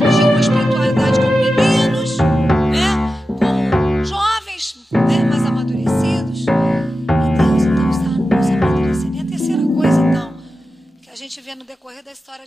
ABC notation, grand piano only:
X:1
M:4/4
L:1/16
Q:"Swing 16ths" 1/4=98
K:Ador
V:1 name="Grand piano" clef=bass
A,,,4 z G,,, G,,,2 z2 A,,,2 z2 ^D,,2 | D,,4 z C,, C,,2 D,,2 z6 | A,,,4 z G,,, G,,,2 z2 A,,,2 z2 ^D,,2 | D,,4 z C,, C,,2 D,,2 z6 |
A,,,2 z12 z2 |]